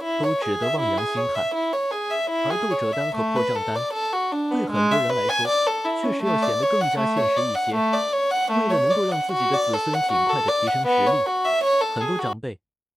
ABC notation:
X:1
M:4/4
L:1/16
Q:1/4=78
K:A
V:1 name="Violin"
E c G e E G c e E c G e E G c e | A, B A d A F D B, G, e B g d A E C | A, d c f A, c d f A, d c f A, c d f | F d A f F A d f B, c F e c A G F |]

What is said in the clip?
都只得望洋兴叹，而斗者丹和破障丹对很多人来说，确实要显得更加现实一些。为了能够让自己的子孙尽快的提升实力，很多长辈